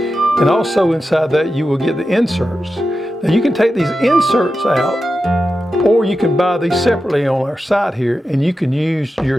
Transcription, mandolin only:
Already playing: E5
0.14 D5
0.37 F5
0.65 G5
3.80 E5
4.07 D5
4.29 C5
4.54 D5
4.76 E5
5.01 F5
6.70 F5

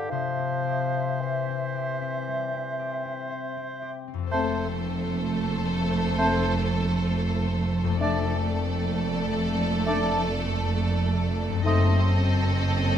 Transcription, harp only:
Already playing: G2 D4 F4 B4
0.11 C3
0.38 C4
0.67 G4
0.94 C4
1.21 C5
1.48 C4
1.75 G4
2.01 C4
2.28 G3
2.53 C4
2.79 G4
3.05 C4
3.31 C5
3.56 C4
3.82 G4
4.07 C4
4.14 F2
4.18 C4
4.23 A4
4.27 C5
7.84 F2
7.88 A3
7.93 A4
7.97 D5
11.48 F#2
11.53 C4
11.57 A4
11.62 D#5

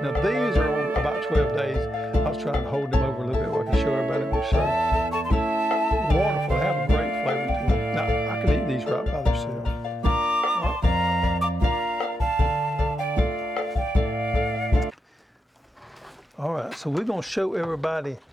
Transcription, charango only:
Already playing: A4 D5 F5
0.16 A4 D5 F5
0.35 D5 F5
0.54 A4 D5 F5
0.94 A4 D5 F5
1.14 D5 F5
1.34 A4 D5 F5
1.74 A4 D5 F5
1.94 D5 F5
2.14 A4 D5 F5
2.53 A4 D5 F5
2.73 D5 F5
2.93 E4 A4 C#5 E5 A5
3.33 E4 A4 E5 A5
3.53 E4 A4 A5
3.73 E4 A4 C#5 E5 A5
4.13 E4 A4 E5 A5
4.33 E4 A4 A5
4.53 E4 A4 C#5 E5 A5
4.93 E4 A4 E5 A5
5.13 E4 A4 A5
5.33 E4 A4 C#5 E5 A5
5.71 E4 A4 E5 A5
5.91 E4 A4 A5
6.10 A4 D5 F5
6.50 A4 D5 F5
6.70 D5 F5
6.89 A4 D5 F5
7.29 A4 D5 F5
7.48 D5 F5
7.69 A4 D5 F5
8.07 A4 D5 F5
8.28 D5 F5
8.47 A4 D5 F5
8.86 A4 D5 F5
9.06 D5 F5
9.25 A#4 D5 F5
9.65 A#4 D5 F5
9.84 D5 F5
10.04 A#4 D5 F5
10.43 A#4 D5 F5
10.63 D5 F5
10.83 A#4 D5 F5
11.22 A#4 D5 F5
11.44 D5 F5
11.64 A#4 D5 F5
12.01 A#4 D5 F5
12.20 D5 F5
12.39 A4 D5 F5
12.78 A4 D5 F5
12.99 D5 F5
13.18 A4 D5 F5
13.57 A4 D5 F5
13.75 D5 F5
13.96 A4 D5 F5
14.35 A4 D5 F5
14.55 D5 F5
14.73 A4 D5 F5

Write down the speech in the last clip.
Now these are on about 12 days. I was trying to hold them over a little bit where I could show everybody on the show. Wonderful. They have a great flavor to them. Now I could eat these right by themselves. All right. All right, so we're gonna show everybody